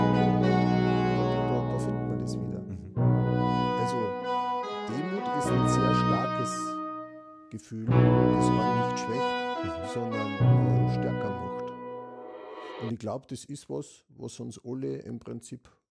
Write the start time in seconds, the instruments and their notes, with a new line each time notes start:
Already playing: tuba B1, trombone section D#3 G#3, trumpet section B4
0.12 french horn section B3, trumpet section B4
0.40 trombone section D#3 G#3, french horn section F#3, trumpet section F#4
2.96 tuba B1, timpani B2, trombone section D#3 F#3, french horn section B3, trumpet section B4
4.22 french horn section B3, trumpet section B4
4.63 french horn section G#3, trumpet section G#4
4.90 french horn section F#3, trumpet section F#4
5.17 french horn section B3, trumpet section B4
5.44 tuba B1, trombone section D#3 F#3, french horn section D#4, trumpet section D#5
7.87 tuba B1, timpani B2, trombone section E3 F#3, french horn section B3, trumpet section B4
9.11 french horn section B3, trumpet section B4
9.55 french horn section E4, trumpet section E5
9.82 french horn section B3, trumpet section B4
10.11 french horn section C#4, trumpet section C#5
10.39 tuba B1, timpani B2, trombone section D#3 F#3, french horn section B3, trumpet section B4